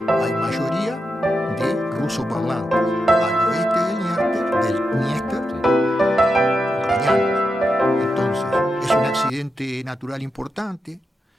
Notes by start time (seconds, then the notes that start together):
Already playing: A2 E4 G4 C5
0.08 E3 G4 C5 E5
0.48 C4
1.23 E3 G4 D5
1.60 E4 G4 C5
1.98 A2
2.35 E3
2.71 A2 E4 F4 C5
3.08 F3 C5 E5
3.46 A3
4.18 C4 F4 D5
4.52 E4 F4 C5
4.92 A3
5.28 C4
5.64 C3 E4 G4 B4
5.99 G3 D5
6.18 E5
6.35 C3 B4 E5 G5
6.89 F5
7.07 G3 G4 B4 E5
7.61 D5
7.79 C3 E4 G4 C5
8.17 G3
8.53 D3 F4 A4 C5
8.90 A3 A4 C5 E5